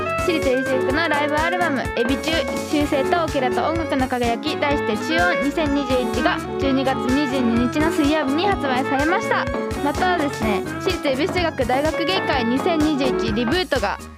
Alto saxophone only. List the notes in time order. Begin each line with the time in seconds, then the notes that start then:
0.05 E5
0.28 C#5
0.53 C5
0.73 A4
0.92 A4
1.06 C5
1.18 C#5
1.41 C5
1.52 C#5
1.83 A4
1.97 C5
2.07 C#5
2.30 C5
2.39 C#5
2.70 F#4
2.84 G#4
2.93 A4
3.16 G#4
3.27 A4
3.62 C#5
4.44 F#4 G#4
4.60 G#4
4.68 A4
4.91 G#4
5.01 A4
5.10 C5
5.32 C#5
5.54 A4
5.77 G#4
5.99 F#4
6.18 D#4
6.34 E4
6.44 F#4
6.66 E4
6.77 F#4
6.87 G#4
7.08 A4
7.30 F#4
7.52 E4
7.73 D#4
7.96 E4
8.08 F#4
8.18 G#4
8.41 F#4
8.52 G#4
8.84 A4
8.95 C5
9.08 C#5
9.18 C#5
9.30 C5
9.43 C#5
9.76 F#4
9.88 G#4
9.98 A4
10.17 G#4
10.30 A4
10.42 F#4
10.65 E4
11.92 C#5
12.16 A4
12.58 G#4
12.82 F#4
12.88 G#4
12.96 F#4
13.13 E4
13.25 D#4
13.33 E4
13.39 D#4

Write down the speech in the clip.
私立恵比寿中学のライブアルバム「エビ中修正とオケラと音楽の輝き」題して「中音。2021」が12月22日の水曜日に発売されました。またですね私立恵比寿中学大学芸会2021リブートが